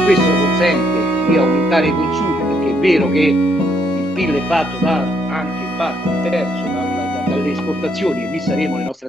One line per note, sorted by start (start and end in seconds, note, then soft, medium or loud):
0.00 0.16 B1 medium
0.00 0.21 F#4 loud
0.00 0.75 D#5 medium
0.17 1.24 F#3 soft
0.17 0.75 E4 medium
0.17 1.24 F#4 soft
0.17 1.24 B4 soft
0.73 1.87 D#4 medium
0.73 1.28 C#5 medium
1.28 1.80 F#3 soft
1.28 1.80 F#4 soft
1.28 1.86 B4 medium
1.28 1.81 B4 medium
1.82 2.39 E2 medium
1.82 2.44 E4 medium
1.82 3.01 G#4 medium
2.39 2.95 G#3 soft
2.39 4.21 C#4 medium
2.39 2.96 E4 soft
2.39 2.96 B4 soft
2.98 3.57 F#2 medium
2.98 3.61 A#4 medium
3.59 4.17 F#3 soft
3.59 4.17 E4 soft
3.59 4.17 A#4 soft
3.59 4.19 C#5 medium
4.20 4.81 B1 medium
4.20 7.82 B3 medium
4.20 5.30 D#5 medium
4.82 6.02 F#3 soft
4.82 6.03 D#4 soft
4.82 6.03 B4 soft
5.44 6.08 D#5 medium
6.05 6.63 F#3 soft
6.05 6.63 D#4 soft
6.05 6.63 B4 soft
6.05 6.68 E5 medium
6.66 7.24 F#2 soft
6.66 7.27 F#5 medium
7.26 8.42 F#3 soft
7.26 8.43 D#4 soft
7.26 8.42 B4 soft
7.26 7.87 D#5 medium
7.86 8.48 E5 medium
8.47 8.89 F#3 soft
8.47 8.89 D#4 soft
8.47 8.89 B4 soft
8.47 8.89 F#5 soft